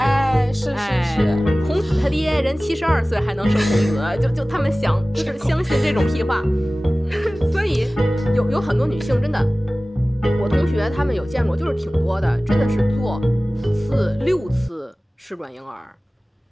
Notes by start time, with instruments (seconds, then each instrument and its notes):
Already playing: synth keys G#3 D#4 A#4 B4
0.05 double bass G#1, marimba B4
0.33 double bass G#1, marimba A#4
0.62 marimba B4
0.90 double bass B1
1.17 double bass G#1, synth keys G#3 D#4 A#4 B4, marimba G#4
1.45 double bass D#2, synth keys D#3 D#4 F#4 A#4, marimba A#4
1.90 double bass C#2, marimba F#4
2.31 double bass D#2, marimba A#4
2.60 marimba G#4
2.88 double bass D#2, marimba A#4
3.16 double bass A#1, marimba G#4
3.43 double bass G#1, synth keys G#3 D#4 A#4 B4
3.73 double bass G#1, marimba A#4
4.17 double bass A#1, marimba A#4
4.58 double bass G#1, marimba C#5
4.86 double bass G#1, marimba B4
5.15 marimba A#4
5.43 double bass B1
5.70 double bass G#1, synth keys G#3 D#4 A#4 B4, marimba G#4
5.98 double bass D#2, synth keys D#3 D#4 F#4 A#4, marimba A#4
6.43 double bass C#2, marimba F#4
6.84 double bass D#2, marimba A#4
7.13 marimba G#4
7.41 double bass D#2, marimba A#4
7.69 double bass A#1, marimba G#4
7.96 double bass G#1, synth keys G#3 D#4 A#4 B4
8.26 double bass G#1, marimba B4
8.70 double bass A#1, marimba G#4
9.11 double bass G#1, marimba B4
9.39 double bass G#1, marimba A#4
9.68 marimba B4
9.96 double bass B1
10.23 double bass G#1, synth keys G#3 D#4 A#4 B4, marimba G#4
10.51 double bass D#2, synth keys D#3 D#4 F#4 A#4, marimba A#4
10.96 double bass C#2, marimba F#4
11.37 double bass D#2, marimba A#4
11.66 marimba G#4
11.94 double bass D#2, marimba A#4
12.22 double bass A#1, marimba G#4
12.49 double bass G#1, synth keys G#3 D#4 A#4 B4
12.79 double bass G#1, marimba B4
13.22 double bass A#1, marimba A#4
13.63 double bass G#1, marimba G#4
13.92 double bass G#1, marimba C#5
14.21 marimba B4
14.48 double bass B1